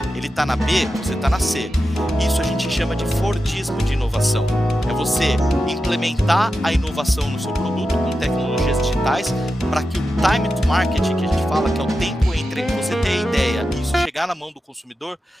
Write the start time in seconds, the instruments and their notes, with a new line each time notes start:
0.03 upright bass B1, hollow-body jazz guitar B2 A3 D#4 F#4, kick, ride
0.36 upright bass C#2, hollow-body jazz guitar B2 A3 D#4 F#4, hi-hat pedal
0.48 snare
0.59 trumpet section F#4 B4 D#5 A5, snare
0.70 upright bass D#2, hollow-body jazz guitar B2 A3 D#4 F#4, snare
0.83 snare
0.93 muted upright bass stroke, snare
1.05 upright bass F#2, hollow-body jazz guitar B2 A3 D#4 F#4, grand piano A3 B3 C#4 D#4 F#4, snare, hi-hat pedal
1.27 kick, crash
1.40 upright bass E2, hollow-body jazz guitar E3 G#3 B3 D#4, grand piano G#3 B3 D#4 E4 F#4, kick
1.74 upright bass D#2, hollow-body jazz guitar E3 G#3 B3 D#4, kick, hi-hat pedal, ride
1.96 trombone section E3 B3 D#4 G#4, grand piano G#3 B3 D#4 E4 F#4, ride
2.07 upright bass C#2, hollow-body jazz guitar E3 G#3 B3 D#4, trombone section G#3 B3 D#4 E4, kick, ride
2.42 upright bass B1, hollow-body jazz guitar E3 G#3 B3 D#4, kick, hi-hat pedal, ride
2.62 trombone section E3 G#3 B3 D#4, ride
2.75 upright bass A#1, hollow-body jazz guitar A#2 E3 G#3, trombone section E3 G#3 A#3 C#4, kick, ride
2.80 hollow-body jazz guitar C#4
2.99 grand piano G#3 A#3 C#4 E4 C5
3.11 upright bass G#1, hollow-body jazz guitar A#2 E3 G#3 C#4, kick, hi-hat pedal, ride
3.33 ride
3.45 upright bass A#1, hollow-body jazz guitar D#3 A#3 C#4 G4, kick, ride
3.68 grand piano G3 A#3 C#4 D#4 F4
3.79 upright bass G1, hollow-body jazz guitar D#3 A#3 C#4 G4, kick, hi-hat pedal, ride
4.13 upright bass G#1, hollow-body jazz guitar G#2 F#3 B3 D#4, trombone section F#3 G#3 B3 D#4, kick, ride
4.47 upright bass A1, hollow-body jazz guitar G#2 F#3 B3 D#4, trombone section D#3 G#3 B3 F#4, kick, hi-hat pedal, ride
4.70 ride
4.82 upright bass B1, hollow-body jazz guitar G#2 F#3 B3 D#4, trombone section F#3 B3 D#4 G#4, kick, ride
5.04 trombone section D#3 G#3 B3 F#4
5.16 upright bass C#2, hollow-body jazz guitar G#2 F#3 B3 D#4, kick, hi-hat pedal, ride
5.37 trombone section F#3 B3 D#4 G#4, grand piano F#3 A#3 C#4 D#4 F4, ride
5.50 upright bass D#2, hollow-body jazz guitar D#3 A#3 C#4 F#4, trombone section F#3 A#3 C#4 F4, kick, ride
5.72 trombone section F#3 A#3 C#4 D#4
5.84 upright bass A#2, hollow-body jazz guitar D#3 A#3 C#4 F#4, kick, hi-hat pedal, ride
6.18 upright bass G#2, hollow-body jazz guitar G#2 F#3 C4, grand piano F#3 G#3 C4 D#4 F#4, kick, ride
6.23 hollow-body jazz guitar D#4
6.52 upright bass F#2, hollow-body jazz guitar G#2 F#3 C4 D#4, kick, hi-hat pedal, ride
6.75 kick, ride
6.86 upright bass E2, hollow-body jazz guitar C#3 F#3 B3 E4, kick, ride
7.08 kick
7.21 upright bass G#2, hollow-body jazz guitar C#3 F#3 B3 E4, kick, hi-hat pedal, ride
7.43 trombone section E3 B3 D#4 G#4
7.55 upright bass F#2, hollow-body jazz guitar C#3 F#3 B3 E4, kick, ride
7.78 trombone section G#3 B3 D#4 E4
7.89 upright bass D#2, hollow-body jazz guitar C#3 F#3 B3 E4, grand piano G#3 B3 D#4 E4 F#4, kick, hi-hat pedal, ride
8.12 ride
8.24 upright bass B1, hollow-body jazz guitar B2 F#3 A3 D#4, trombone section D#3 A3 B3 F#4, kick, ride
8.45 trombone section A3 D#4 F#4 B4
8.58 upright bass F#1, hollow-body jazz guitar B2 F#3 A3 D#4, grand piano D#3 A3 B3 C#4 F#4, kick, hi-hat pedal, ride
8.80 ride
8.92 upright bass A1, hollow-body jazz guitar B2 F#3 A3 D#4, trombone section F#3 B3 D#4 A4, kick, ride
9.15 trombone section D#3 A3 B3 F#4
9.26 upright bass B1, hollow-body jazz guitar B2 F#3 A3 D#4, kick, hi-hat pedal, ride
9.48 ride
9.60 upright bass E2, grand piano E3 G#3 B3 D#4 F#4, hollow-body jazz guitar E3 G#3 B3 D#4, kick, ride
9.94 upright bass C#2, hollow-body jazz guitar E3 G#3 B3 D#4, kick, hi-hat pedal, ride
10.06 snare
10.16 grand piano E3 G#3 B3 D#4 G#4, trombone section E3 B3 D#4 G#4, snare
10.29 upright bass B1, hollow-body jazz guitar E3 G#3 B3 D#4, trombone section G#3 B3 D#4 E4, kick, ride
10.50 ride
10.63 upright bass D#2, hollow-body jazz guitar E3 G#3 B3 D#4, trombone section G#3 B3 D#4 E4, kick, hi-hat pedal, ride
10.85 ride
10.97 upright bass F#2, hollow-body jazz guitar F#2 E3 A3 C#4, grand piano F#3 A3 C#4 E4 G#4, trombone section F#3 A3 C#4 E4, kick, ride
11.19 trombone section E3 A3 C#4 F#4
11.31 upright bass E2, hollow-body jazz guitar F#2 E3 A3 C#4, snare, hi-hat pedal
11.53 trombone section D#3 A#3 C#4 G4, grand piano F3 A#3 C#4 D#4 G4, snare
11.65 upright bass D#2, hollow-body jazz guitar D#3 A#3 C#4 G4, snare
11.88 snare
11.99 upright bass A#2, hollow-body jazz guitar D#3 A#3 C#4 G4, snare, hi-hat pedal
12.22 kick, crash
12.34 upright bass G#2, trombone section C3 A#3 G4 G#4, hollow-body jazz guitar G#3 C4 G4 A#4, kick
12.57 tenor saxophone C4
12.68 upright bass G2, hollow-body jazz guitar G#3 C4 G4 A#4, kick, snare, hi-hat pedal, ride
12.91 tenor saxophone A#3
13.02 upright bass F2, hollow-body jazz guitar G#3 C4 G4, tenor saxophone G#3, kick, ride
13.06 hollow-body jazz guitar A#4
13.25 tenor saxophone A#3
13.37 upright bass D#2, hollow-body jazz guitar G#3 C4 G4 A#4, kick, snare, hi-hat pedal, ride
13.58 grand piano G#3 B3 C#4 D4 F4
13.70 upright bass C#2, trombone section C#3 D3 B3 F4, hollow-body jazz guitar C#3 F3 B3 D4, kick, ride
13.94 tenor saxophone F4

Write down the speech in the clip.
Ele está na B, você está na C. Isso a gente chama de Fordismo de inovação. É você Sim. implementar a inovação no seu produto com tecnologias digitais para que o time to market, que a gente fala, que é o tempo entre você ter a ideia e isso chegar na mão do consumidor,